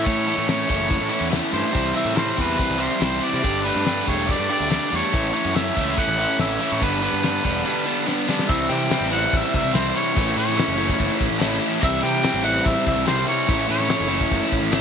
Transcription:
0.05 A2 E3 A3 C#4 E4 C#5, kick, open hi-hat
0.26 A2 E3 A3 C#4 E4, open hi-hat
0.38 A2
0.47 A2 E3 A3 C#4 E4 C#5, snare, open hi-hat
0.68 F#1 A2 E3 A3 C#4 E4, kick, open hi-hat
0.88 A2 E3 A3 C#4 E4, kick, open hi-hat
1.00 A2
1.09 A2 E3 A3 C#4 E4, open hi-hat
1.21 E2
1.30 A2 E3 A3 C#4 E4, snare, open hi-hat
1.52 G2 A2 E3 A3 C#4 E4 C5, open hi-hat
1.72 C2 C3 E3 G3 C4 E4, kick, open hi-hat
1.93 C3 E3 G3 C4 E4 E5, open hi-hat
2.05 A2
2.15 C3 E3 G3 C4 E4 C5, snare, open hi-hat
2.37 E2 C3 E3 G3 C4 E4 B4, kick, open hi-hat
2.57 C3 E3 G3 C4 E4, kick, open hi-hat
2.70 C2
2.78 C3 E3 G3 C4 E4, open hi-hat
2.82 C5
2.91 snare
2.99 C2 C3 E3 G3 C4 E4, snare, open hi-hat
3.04 C5
3.21 C3 E3 G3 C4 E4 D5, open hi-hat
3.33 C3
3.43 G1 G3 A3 D4 G4, kick, open hi-hat
3.64 G3 A3 D4 G4 B4, open hi-hat
3.75 G2
3.85 G3 A3 D4 G4, snare, open hi-hat
4.05 E1 G3 A3 D4 G4 C#5, kick, open hi-hat
4.27 G3 A3 D4 G4, kick, open hi-hat
4.31 D5
4.39 G2
4.49 G3 A3 D4 G4 D5, open hi-hat
4.60 D2
4.70 G3 A3 D4 G4, snare, open hi-hat
4.90 E2 G3 A3 D4 G4, open hi-hat
4.96 C#5
5.11 A1 A2 E3 A3 C#4 E4, kick, open hi-hat
5.33 A2 E3 A3 C#4 E4, open hi-hat
5.45 F#2
5.53 A2 E3 A3 C#4 E4 E5, snare, open hi-hat
5.75 C#2 A2 E3 A3 C#4 E4, kick, open hi-hat
5.97 A2 E3 A3 C#4 E4 F#5, kick, open hi-hat
6.07 A1
6.18 A2 E3 A3 C#4 E4, open hi-hat
6.39 A1 A2 E3 A3 C#4 E4 E5, snare, open hi-hat
6.59 A2 E3 A3 C#4 E4, open hi-hat
6.72 A2 C#5
6.81 G1 G2 D3 G3 B3 D4 B4, kick, open hi-hat
7.01 G2 D3 G3 B3 D4, open hi-hat
7.13 G2
7.22 G2 D3 G3 B3 D4, snare, open hi-hat
7.44 E1 G2 D3 G3 B3 D4, kick, open hi-hat
7.64 G2 D3 G3 B3 D4
7.85 G2 D3 G3 B3 D4
8.06 G2 D3 G3 B3 D4, snare
8.27 G2 D3 G3 B3 D4, snare
8.39 snare
8.48 C2 C3 E3 G3 C4 E4 E5, kick, crash
8.69 C3 G3 C4 E4 G5, ride
8.89 E3 G3 C4 E4, snare, ride
9.01 A1
9.11 G3 C4 E4 F#5, ride
9.33 A1 E5, kick, ride
9.54 C2 E5, kick, ride
9.64 C2
9.73 C2 C3 E3 G3 C4 E4 C5, snare, ride
9.94 G3 C4 E4 C#5, ride
10.15 A1 A2 E3 A3 C#4 E4, kick, ride
10.36 A2 A3 C#4 E4 C#5, ride
10.49 snare
10.56 E3 A3 C#4 E4, snare, ride
10.68 F#1
10.77 A3 C#4 E4, ride
10.89 kick
11.00 F#1, kick, ride
11.21 A1, kick, ride
11.30 A1
11.39 A1 A2 E3 A3 C#4 E4, snare, ride
11.52 snare
11.60 A3 C#4 E4, ride
11.80 C2 C3 E3 G3 C4 E4 E5, kick, crash
12.02 C3 G3 C4 E4 G5, ride
12.22 E3 G3 C4 E4, snare, ride
12.34 A1
12.44 G3 C4 E4 F#5, ride
12.66 A1 E5, kick, ride
12.87 C2 E5, kick, ride
12.97 C2
13.06 C2 C3 E3 G3 C4 E4 C5, snare, ride
13.27 G3 C4 E4 C#5, ride
13.48 A1 A2 E3 A3 C#4 E4, kick, ride
13.68 A2 A3 C#4 E4 C#5, ride
13.80 snare
13.88 E3 A3 C#4 E4, snare, ride
14.00 F#1
14.09 A3 C#4 E4, ride
14.21 kick
14.31 F#1, kick, ride
14.52 A1, kick, ride
14.62 A1
14.71 A1 A2 E3 A3 C#4 E4, snare, ride

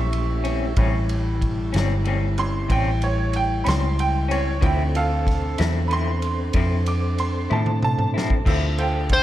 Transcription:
Already playing: A#1 A3 C#4 E4 G4 E5 C#6
0.13 ride
0.44 G3 C4 C#4, ride
0.77 A1 A2 G3 A3 C4 C#4 E4, kick, ride
1.09 ride
1.42 kick, ride
1.73 G1 C4 C#4, snare, ride
1.77 G3
2.05 A2 G3 C4 C#4, ride
2.38 G3 C4 C#4 C6, ride
2.69 A1 A2 G3 C4 C#4 G5, kick, ride
3.02 C#5, ride
3.33 G5, ride
3.64 C#2 C4 C#4 B5, ride
3.68 G3 C6, snare
3.99 G5, ride
4.28 G3 C4 C#4 C#5, ride
4.61 D2 D3 F3 C4 D4 E4 A4 C5 G5, kick, ride
4.95 A4 F5, ride
5.27 kick, snare, ride
5.58 E2 F3 C4 E4, snare, ride
5.88 D3 F3 B5, ride
5.93 C4 E4 C6
6.22 ride
6.53 F2 D3 F3 C4 E4, kick, ride
6.86 D6, ride
7.18 C6, ride
7.50 A2 F3 C4 E4 A5, high tom
7.66 high tom
7.83 A5, mid tom
7.99 mid tom
8.14 F3 C4 E4, snare
8.30 kick
8.45 D2 D3 F3 C4 D4 E4 F4 A4 C5 E5, kick, crash
8.78 F4 A4 C5 G5, ride
9.09 F4 A4 C5 G5, kick, snare, ride

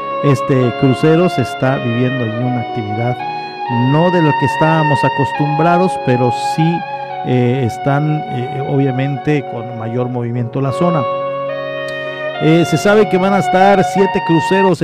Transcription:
Already playing: C#2 G#2 C#4 G#4 C#5
0.11 F4
0.37 G#4
0.62 C#5 F5
0.88 F4
1.13 C#4
1.39 G#2
1.64 D#2 D#5
1.91 D#3
2.17 F#4
2.44 B4 F#5
2.69 F#4
2.96 B3
3.19 D#3 G#5
3.46 B3
3.68 C#2 A#5
3.96 C#3
4.23 F#4
4.49 C#5
4.77 C#2
5.06 G#2
5.35 F4 G#5
5.65 C#5
5.94 F#2 G#5
6.24 C#3
6.51 F#4
6.81 C#5
7.10 A#4 F#5
7.39 F#4
7.68 A#3
7.98 C#3
8.28 F#2
8.58 A#3
8.87 F#4
9.17 C#5
9.47 A#4
9.76 F#4
10.05 A#3
10.35 C#3
10.64 F#2 C#5
10.92 C#3
11.20 F#4
11.49 C#5 D#5
11.77 A#4
12.06 F#4
12.33 A#3 F5
12.61 C#3
12.89 F#2 F#5
13.17 A#3
13.44 F#4
13.72 C#5
13.97 A#4 A#5
14.25 F#4
14.51 A#3

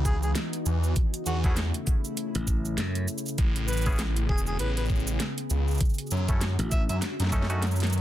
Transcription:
Already playing: C#2 E3 B3 D#4 F#4
0.05 G#4, kick, cross-stick, shaker
0.23 G#4, shaker
0.35 snare, closed hi-hat, shaker
0.53 closed hi-hat, shaker
0.66 E2, shaker
0.84 shaker
0.96 C#3 A3 E4, kick, closed hi-hat, shaker
1.14 closed hi-hat, shaker
1.26 E2 F#4, shaker
1.44 A3 C#4 E4 F#4 G#4, kick, shaker
1.57 snare, closed hi-hat, shaker
1.74 closed hi-hat, shaker
1.87 kick, shaker
2.05 shaker
2.17 closed hi-hat, shaker
2.35 A1, closed hi-hat, shaker
2.47 kick, shaker
2.65 shaker
2.78 F#2, snare, closed hi-hat, shaker
2.95 closed hi-hat, shaker
3.08 shaker
3.18 shaker
3.26 shaker
3.28 shaker
3.38 A1 B3 G#4, kick, closed hi-hat, shaker
3.56 closed hi-hat, shaker
3.68 B4, shaker
3.73 shaker
3.77 shaker
3.81 shaker
3.86 B3 C#4 E4 G#4, kick, shaker
3.92 shaker
3.96 snare, closed hi-hat, shaker
3.99 shaker
4.17 closed hi-hat, shaker
4.29 E1 G#4, kick
4.38 shaker
4.47 G#4, shaker
4.59 A1 B4, closed hi-hat, shaker
4.77 B4, closed hi-hat, shaker
4.79 shaker
4.85 shaker
4.90 kick, shaker
4.95 shaker
5.00 shaker
5.07 shaker
5.20 snare, closed hi-hat, shaker
5.38 closed hi-hat, shaker
5.50 C#2, shaker
5.68 shaker
5.71 shaker
5.74 shaker
5.78 D3 C#4 F#4, kick, closed hi-hat, shaker
5.85 shaker
5.89 shaker
5.94 shaker
5.98 closed hi-hat, shaker
6.07 shaker
6.11 F#2, shaker
6.29 A3 C#4 E4 A4, kick, closed hi-hat, shaker
6.41 snare, closed hi-hat, shaker
6.59 A1, closed hi-hat, shaker
6.71 E5, kick, shaker
6.89 F#2 E5, closed hi-hat, shaker
7.02 D#3 B3 A4, snare, closed hi-hat, shaker
7.20 F#2, snare, closed hi-hat, shaker
7.27 snare
7.30 A3 C#4 D#4 A4, kick, snare, shaker
7.34 snare
7.42 snare
7.50 A3 C#4 D#4 F#4, closed hi-hat, shaker
7.62 snare, closed hi-hat, shaker
7.67 shaker
7.71 shaker
7.76 shaker
7.80 snare, closed hi-hat, shaker
7.84 closed hi-hat
7.90 closed hi-hat
7.93 closed hi-hat, shaker

